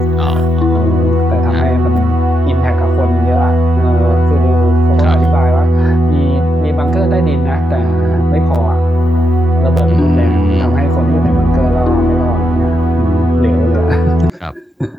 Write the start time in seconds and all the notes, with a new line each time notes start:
Already playing: E2 E3 B3 E4 F#4
0.61 E4
9.98 D4
11.25 impact
11.86 E4
13.74 A4